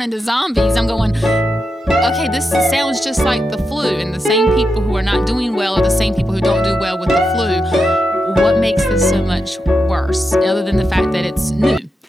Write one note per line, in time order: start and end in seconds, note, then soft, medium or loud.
0.57 0.84 A1 medium
0.57 1.21 E4 medium
0.57 1.22 G#4 medium
0.57 1.23 A4 medium
0.57 1.21 C#5 medium
0.98 1.56 A1 medium
1.22 1.87 E4 medium
1.22 1.88 G#4 medium
1.22 1.89 A4 medium
1.22 1.86 C#5 medium
1.22 1.85 E5 medium
1.87 2.71 E2 medium
1.87 2.29 E4 medium
1.87 2.28 G#4 medium
1.87 2.27 A4 medium
1.87 2.28 C#5 medium
1.87 2.54 F#5 medium
2.28 2.51 E4 soft
2.28 2.51 G#4 soft
2.28 2.51 A4 soft
2.51 2.93 E4 medium
2.51 2.93 G#4 medium
2.51 2.93 A4 medium
2.51 2.93 C#5 medium
2.51 3.19 E5 medium
2.94 3.18 E4 soft
2.94 3.17 G#4 soft
2.94 3.17 A4 soft
3.17 3.44 D2 medium
3.17 3.82 D4 medium
3.17 3.84 F#4 medium
3.17 3.84 A4 medium
3.17 3.81 B4 medium
3.17 4.28 D5 medium
3.59 4.16 D2 medium
3.83 4.46 D4 medium
3.83 4.47 F#4 medium
3.83 4.48 A4 medium
3.83 4.46 B4 medium
4.25 4.68 A4 medium
4.47 5.31 A1 medium
4.47 4.88 D4 medium
4.47 4.88 F#4 medium
4.47 4.87 A4 medium
4.47 4.87 B4 medium
4.68 4.85 G#4 medium
4.88 5.11 D4 soft
4.88 5.12 F#4 soft
4.88 5.12 A4 soft
5.12 5.54 D4 medium
5.12 5.53 F#4 medium
5.12 5.52 A4 medium
5.12 5.53 B4 medium
5.53 5.77 D4 soft
5.53 5.76 F#4 soft
5.53 5.75 A4 medium
5.76 6.04 A1 medium
5.76 6.41 E4 medium
5.76 6.42 F#4 medium
5.76 6.41 A4 medium
5.76 6.43 C#5 medium
6.18 6.75 A1 medium
6.42 7.06 E4 medium
6.42 7.07 F#4 medium
6.42 7.06 A4 medium
6.42 7.08 C#5 medium
6.42 7.09 E5 medium
7.06 7.91 E2 medium
7.06 7.48 E4 medium
7.06 7.48 F#4 medium
7.06 7.48 A4 medium
7.06 7.47 C#5 medium
7.06 7.73 F#5 loud
7.48 7.71 E4 soft
7.48 7.71 F#4 medium
7.48 7.72 C#5 medium
7.71 8.13 E4 medium
7.71 8.12 F#4 medium
7.71 8.13 A4 medium
7.71 8.11 C#5 medium
7.71 8.39 E5 medium
8.12 8.35 E4 soft
8.12 8.35 F#4 soft
8.12 8.36 C#5 soft
8.35 8.63 F#1 medium
8.35 9.00 E4 medium
8.35 9.01 F#4 medium
8.35 9.00 A4 medium
8.35 9.02 C#5 medium
8.35 8.79 C#5 medium
8.77 9.35 F#1 medium
8.77 9.03 B4 medium
9.01 9.66 E4 medium
9.01 9.68 F#4 medium
9.01 9.66 A4 medium
9.01 10.68 C#5 medium
9.01 9.68 C#5 medium
9.66 10.35 C#2 medium
9.66 10.08 E4 medium
9.66 10.07 F#4 medium
9.66 10.08 A4 medium
9.66 10.06 C#5 medium
10.07 10.31 E4 soft
10.07 10.31 F#4 soft
10.07 10.31 C#5 soft
10.31 10.73 E4 medium
10.31 10.72 F#4 medium
10.31 10.72 A4 medium
10.31 10.71 C#5 medium
10.72 10.83 B1 medium
10.72 10.97 E4 soft
10.72 10.96 F#4 soft
10.72 10.96 C#5 medium
10.83 10.94 C#2 medium
10.95 11.22 D2 medium
10.95 11.61 D4 medium
10.95 11.62 F#4 medium
10.95 11.61 A4 medium
10.95 11.62 C#5 medium
11.36 11.78 D2 medium
11.62 11.78 D4 medium
11.62 11.78 F#4 medium
11.62 11.78 A4 medium
11.62 11.78 C#5 medium
11.62 11.78 E5 medium